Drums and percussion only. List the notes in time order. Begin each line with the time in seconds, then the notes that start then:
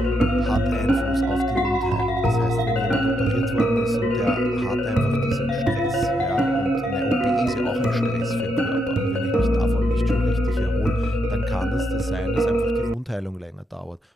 0.21 kendang high, kendang low
0.38 kendang slap
0.56 kendang slap, kendang low
0.90 kendang high
1.24 kendang slap
1.58 kendang high
1.75 kendang slap
1.92 kendang low
2.25 kendang low
2.42 kendang slap
2.60 kendang slap
2.93 kendang high
3.10 kendang slap
3.26 kendang slap, kendang low
3.44 kendang slap
3.60 kendang high
3.94 kendang slap
4.27 kendang high
4.45 kendang slap
4.96 kendang low
5.14 kendang slap
5.31 kendang slap, kendang low
5.67 kendang high, kendang low
5.85 kendang slap
6.02 kendang slap, kendang low
6.21 kendang slap
6.39 kendang high
6.57 kendang slap
6.75 kendang slap
7.11 kendang slap, kendang high
7.47 kendang low
7.66 kendang slap
7.84 kendang low
8.02 kendang slap
8.20 kendang slap
8.58 kendang high
8.78 kendang slap
8.96 kendang slap, kendang low
9.15 kendang slap
9.34 kendang high
9.91 kendang slap
10.10 kendang slap, kendang high
10.48 kendang slap
10.87 kendang slap, kendang high, kendang low
11.05 kendang slap
11.25 kendang slap
11.81 kendang slap
12.00 kendang slap, kendang low
12.37 kendang high